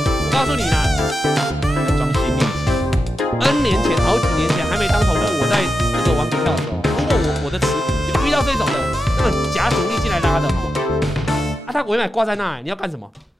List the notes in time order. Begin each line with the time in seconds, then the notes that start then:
Already playing: D5
0.06 C4 E4 G4 A4, kick, closed hi-hat
0.20 D2
0.32 E5, snare, clap, closed hi-hat
0.46 D2
0.58 G1 G5, open hi-hat
0.72 A1, kick
0.84 D2, kick, closed hi-hat
0.98 C4 E4 G4 A4, closed hi-hat
1.10 G5, closed hi-hat
1.24 D3 C4 E4 G4 A4
1.36 F5, snare, clap, closed hi-hat
1.50 D2
1.62 D3 E5, kick, closed hi-hat
1.76 C4 E4 G4 A4
1.88 D3, kick, closed hi-hat
2.14 C4 E4 G4 A4 C5, kick, closed hi-hat
2.28 D2
2.40 D5, snare, clap, closed hi-hat
2.55 D2
2.67 G1 C4 E4 G4 C5, kick, open hi-hat
2.81 F1
2.93 A#1, kick, closed hi-hat
3.07 closed hi-hat
3.19 C4 D#4 F4 G#4, closed hi-hat
3.32 A#2
3.45 C5, snare, clap, closed hi-hat
3.59 A#1
3.71 A#2 C5, kick, closed hi-hat
3.84 C4 D#4 F4 G#4
3.97 A#2 D5, kick, closed hi-hat
4.23 C4 D#4 F4 A#4 D5, kick, closed hi-hat
4.37 D#2
4.49 D#5, snare, clap, closed hi-hat
4.63 D#2
4.76 G1 F5, open hi-hat
4.89 F1, kick
5.02 A#1 D#5, kick, closed hi-hat
5.15 C4 D#4 F4 G#4
5.27 closed hi-hat
5.41 A#2 C4 D#4 F4 G#4
5.53 snare, clap, closed hi-hat
5.67 A#1
5.80 A#2, kick, closed hi-hat
5.93 C4 D#4 F4 G#4
6.05 A#2, kick, snare, closed hi-hat
6.32 C4 D#4 F4 A#4, snare, closed hi-hat
6.46 F2, snare, closed hi-hat
6.57 snare, closed hi-hat
6.72 F2
6.84 D2 C4 D#4 F4 G#4, snare, open hi-hat
6.98 D#2, snare
7.10 D2 C4 E4 G4 A4, kick, closed hi-hat, crash
7.24 closed hi-hat
7.36 closed hi-hat
7.50 C2
7.62 C4 E4 G4 A4 C5, snare, clap, closed hi-hat
7.89 D2, kick, closed hi-hat
8.14 D3 C4 E4 G4 A4 D5, kick, closed hi-hat
8.41 kick, closed hi-hat
8.54 D2 C5
8.66 C4 E4 G4 C5 E5, snare, clap, closed hi-hat
8.80 D2
8.93 G1 D5, open hi-hat
9.07 A1, kick
9.18 D2 C4 E4 G4 A4, kick, closed hi-hat
9.33 closed hi-hat
9.44 closed hi-hat
9.59 C2
9.71 C4 E4 G4 A4, snare, clap, closed hi-hat
9.97 D2, kick, closed hi-hat
10.23 D3 C4 E4 G4 A4 C5, kick, closed hi-hat
10.49 kick, closed hi-hat
10.63 D2
10.75 C4 E4 G4 A4, snare, closed hi-hat
10.90 D2
11.02 G1, snare, open hi-hat
11.16 A1, snare
11.27 D2 A3 D4 F4 A4, snare, open hi-hat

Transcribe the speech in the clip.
我告诉你呢，要装心率机。N 年前，好几年前 还没当头部，我在这个玩股票的时候，如果我我的持股有遇到这种的那个假主力进来拉的哈。啊，他尾买挂在那，欸，你要干什么？